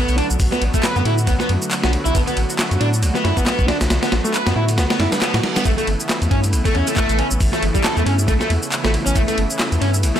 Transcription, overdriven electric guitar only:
0.00 0.17 B3 loud
0.18 0.26 D4 medium
0.52 0.61 B3 loud
0.74 0.83 A3 medium
0.83 0.95 B4 medium
0.96 1.02 B3 medium
1.05 1.13 E4 medium
1.27 1.32 B3 medium
1.40 1.49 B3 loud
1.84 1.90 B3 medium
2.05 2.14 E4 loud
2.15 2.20 B3 medium
2.27 2.36 B3 loud
2.81 2.89 D4 medium
3.15 3.24 B3 loud
3.24 3.36 E4 loud
3.37 3.45 B3 medium
3.46 3.67 B3 loud
3.68 3.76 D4 medium
4.02 4.11 B3 loud
4.24 4.33 A3 medium
4.34 4.45 B4 medium
4.46 4.52 B3 medium
4.56 4.64 E4 medium
4.78 4.82 B3 medium
4.90 4.99 B3 loud
5.00 5.08 E4 medium
5.12 5.21 B4 medium
5.22 5.33 B3 medium
5.34 5.38 F#4 medium
5.56 5.62 B3 medium
5.65 5.70 A3 medium
5.78 5.87 A3 loud
6.31 6.39 C#4 medium
6.65 6.74 A3 loud
6.75 6.87 C#4 loud
6.87 6.95 A3 medium
6.97 7.18 A3 loud
7.18 7.26 C#4 medium
7.53 7.62 A3 loud
7.75 7.84 G3 medium
7.84 7.96 A4 medium
7.97 8.03 A3 medium
8.06 8.14 C#4 medium
8.28 8.33 A3 medium
8.40 8.49 A3 loud
8.84 8.90 A3 medium
9.06 9.15 C#4 loud
9.15 9.20 A3 medium
9.28 9.37 A3 loud
9.81 9.89 C#4 medium
10.16 10.20 A3 loud

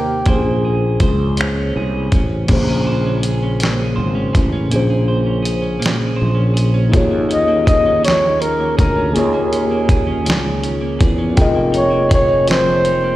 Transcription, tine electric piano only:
0.00 0.21 C3 medium
0.00 0.22 A#3 medium
0.00 0.23 D#4 medium
0.00 0.23 G4 medium
0.00 0.24 C5 medium
0.25 2.44 A#3 soft
0.25 2.45 C#4 medium
0.25 2.45 G#4 medium
0.30 2.46 C5 medium
2.46 4.66 C#3 medium
2.46 4.66 A#3 medium
2.46 4.67 C#4 medium
2.51 4.68 G#4 medium
2.51 4.69 C5 medium
4.68 6.88 A#2 medium
4.68 6.89 A#3 medium
4.68 6.90 C#4 medium
4.74 6.90 G#4 medium
4.74 6.91 C5 medium
6.89 9.10 A#3 medium
6.89 9.09 D#4 medium
6.89 9.11 F4 medium
6.94 9.12 G#4 medium
6.94 9.13 C#5 medium
9.12 11.32 D#3 medium
9.12 11.32 A#3 medium
9.12 11.33 F4 medium
9.17 11.34 G#4 medium
9.17 11.35 C#5 medium
11.34 13.15 F3 medium
11.34 13.15 F4 medium
11.34 13.15 G5 medium
11.38 13.15 G#4 medium
11.38 13.15 A#4 medium
11.38 13.15 D#5 medium

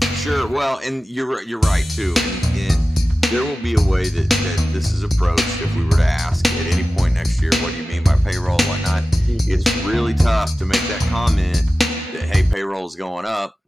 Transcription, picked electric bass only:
0.00 0.52 F#1 medium
1.63 2.03 D#2 loud
2.03 2.41 A#1 medium
2.43 2.69 A#1 medium
2.70 3.46 D#2 loud
3.77 4.15 G#1 loud
4.18 4.56 G1 medium
4.58 4.83 D#2 loud
4.85 5.61 G#1 medium
5.65 5.90 G#1 medium
5.92 6.30 A#1 loud
6.32 6.70 F1 medium
6.72 6.97 F2 loud
6.98 7.75 A#1 loud
8.06 8.44 G#1 loud
8.46 8.84 G1 medium
8.86 9.12 D#2 medium
9.13 9.89 G#1 medium
9.94 10.19 D2 medium
10.20 10.60 D#2 loud
10.60 10.98 A#1 medium
11.01 11.26 A#1 loud
11.27 12.04 D#2 loud
12.35 12.53 G#1 loud

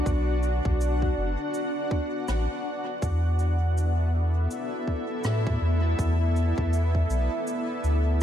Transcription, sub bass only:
0.06 0.61 B1 loud
0.65 1.14 B1 loud
1.17 1.37 F#1 medium
2.28 2.48 A1 medium
3.02 4.48 E2 medium
5.25 5.58 A2 medium
5.62 5.95 E2 medium
5.99 6.54 E2 loud
6.58 7.07 E2 loud
7.10 7.29 B1 medium
7.84 8.23 D2 loud

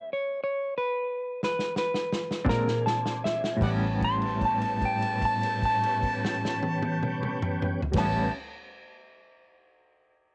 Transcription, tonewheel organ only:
2.46 3.60 C4 medium
2.46 3.60 D4 medium
2.46 3.60 G#4 soft
3.62 7.81 B3 soft
3.62 7.81 C#4 medium
3.62 7.81 G4 medium
7.96 8.31 B3 medium
7.96 8.31 C#4 medium
7.96 8.31 G4 medium

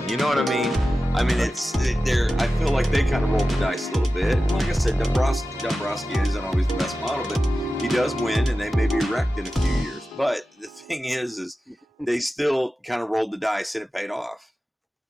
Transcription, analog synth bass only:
0.75 1.17 F1 medium
1.19 1.44 A#1 medium
1.74 2.27 D#1 medium
2.30 3.09 D#1 medium
3.12 3.64 F1 loud
4.22 4.74 G#1 loud
4.77 5.13 F1 medium
9.56 9.81 F1 loud

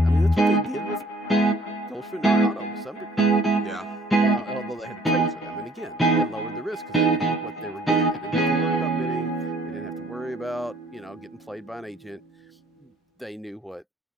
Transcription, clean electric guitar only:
0.37 0.56 G#3 medium
0.37 0.57 B3 medium
0.37 0.57 D#4 medium
0.37 0.57 G#4 medium
0.65 muted clean electric guitar stroke soft
1.30 1.50 G#3 medium
1.30 1.50 B3 medium
1.30 1.50 E4 medium
1.30 1.51 G#4 medium
2.24 2.44 G#3 medium
2.24 2.44 B3 medium
2.24 2.44 E4 medium
2.24 2.44 G#4 medium
3.17 3.38 G#3 medium
3.17 3.38 B3 medium
3.17 3.38 E4 medium
3.17 3.38 G#4 medium
3.44 3.57 G#3 medium
3.44 3.56 B3 soft
3.44 3.56 E4 medium
3.44 3.56 G#4 medium
4.11 4.31 G#3 medium
4.11 4.32 B3 medium
4.11 4.32 E4 medium
4.11 4.32 G#4 medium
4.38 muted clean electric guitar stroke soft
5.05 5.25 E3 medium
5.05 5.26 B3 medium
5.05 5.26 D#4 medium
5.05 5.26 G#4 medium
6.00 6.20 E3 medium
6.00 6.20 B3 loud
6.00 6.20 D#4 medium
6.00 6.20 G#4 medium
6.94 7.14 E3 medium
6.94 7.14 B3 medium
6.94 7.14 D#4 medium
6.94 7.14 G#4 medium
7.21 7.33 E3 medium
7.21 7.32 B3 medium
7.21 7.32 D#4 medium
7.21 7.32 G#4 medium
7.87 8.07 E3 medium
7.87 8.07 B3 medium
7.87 8.07 D#4 medium
7.87 8.08 G#4 medium
8.15 muted clean electric guitar stroke soft
8.33 12.90 E3 medium
8.33 12.92 B3 medium
8.33 12.93 C#4 medium
8.38 12.95 G#4 medium

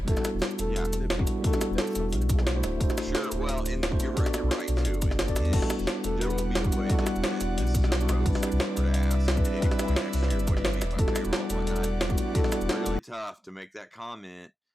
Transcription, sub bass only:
0.08 0.16 E1 loud
0.34 0.41 E1 loud
0.59 1.26 E1 medium
1.70 1.77 E1 loud
1.95 2.14 E1 medium
2.12 2.62 B1 medium
2.63 2.79 D1 loud
2.80 2.89 D1 loud
3.07 3.14 D1 medium
3.31 3.98 D1 medium
4.43 4.50 B1 loud
4.68 4.87 B1 medium
4.85 5.38 F#1 medium
5.36 5.52 E2 medium
5.53 5.61 E1 loud
5.79 5.86 E1 medium
6.04 6.71 E1 medium
7.16 7.23 E1 medium
7.41 7.59 E1 medium
7.57 8.07 B1 medium
8.09 8.24 B1 loud
8.26 8.34 C2 loud
8.52 8.59 C2 medium
8.77 9.44 C2 medium
9.88 9.95 C2 loud
10.13 10.32 C2 medium
10.30 10.80 G1 medium
10.82 10.97 E1 loud
10.99 11.07 E1 loud
11.25 11.32 E1 loud
11.50 12.17 E1 medium
12.61 12.68 E1 loud
12.86 12.99 E1 medium

